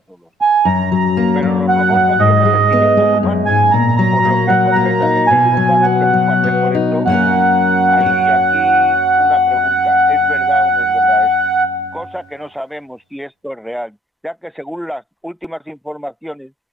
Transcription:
0.41 0.67 G#5 medium
0.65 1.92 F#2 medium
0.65 0.90 A#5 medium
0.91 1.41 F#3 soft
0.91 1.39 A#5 medium
1.17 2.23 A#3 soft
1.43 2.16 F#3 soft
1.69 2.21 F#5 medium
1.94 2.19 F#2 medium
2.20 3.22 G#2 medium
2.20 3.18 D#5 medium
2.45 2.96 G#3 soft
2.73 3.70 B3 soft
2.97 3.70 G#3 medium
3.23 3.48 F#2 medium
3.46 3.73 G#2 soft
3.46 3.73 G#5 medium
3.71 5.27 A#2 medium
3.71 3.95 A#5 medium
3.97 4.49 F#3 medium
3.97 4.50 A#5 medium
4.25 4.75 A#3 soft
4.48 5.56 F#3 soft
4.48 4.76 F#5 medium
4.72 5.26 A#3 soft
4.72 5.29 A#5 medium
5.02 5.26 D#4 medium
5.27 7.05 B2 medium
5.27 5.86 G#5 medium
5.57 6.12 F#3 soft
5.82 6.42 B3 soft
5.82 6.68 F#5 medium
6.14 7.01 F#3 soft
6.44 7.01 B3 soft
6.75 7.02 D#4 soft
7.06 11.99 F#2 medium
7.06 12.00 F#3 medium
7.06 12.02 A#3 soft
7.06 11.64 F#5 medium
7.12 8.00 C#4 soft
7.12 8.06 A#4 soft
8.00 12.37 C#5 medium
8.06 12.40 F#5 medium

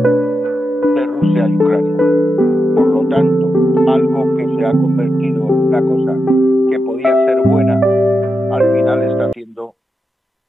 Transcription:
0.05 0.79 D4 medium
0.05 0.79 B4 loud
0.83 1.22 D4 medium
0.83 1.63 B4 medium
1.22 1.76 E3 medium
1.22 1.76 G3 medium
1.22 1.61 D4 medium
1.60 1.76 D4 medium
1.60 1.74 A4 loud
1.99 2.37 D4 medium
1.99 2.39 B4 medium
2.38 2.76 B3 medium
2.38 2.74 G4 medium
2.77 3.15 C4 medium
2.77 3.15 A4 medium
3.16 4.72 D3 medium
3.16 4.72 F3 medium
3.16 3.54 C4 medium
3.16 3.56 A4 loud
3.55 3.77 B3 medium
3.55 3.76 G4 medium
3.77 4.52 C4 medium
3.77 4.51 A4 medium
4.73 5.08 D3 soft
4.73 5.08 F3 soft
4.73 5.08 C4 medium
5.49 6.25 C4 medium
5.49 6.24 G4 medium
6.27 7.03 C4 medium
6.27 7.06 G4 loud
7.05 7.81 G4 medium
7.05 7.86 E5 loud
7.44 8.58 A2 medium
7.44 8.58 G3 medium
7.44 8.58 C4 medium
7.82 8.58 G4 medium
7.82 8.63 D5 loud
8.60 9.33 E4 medium
8.60 9.33 C5 loud

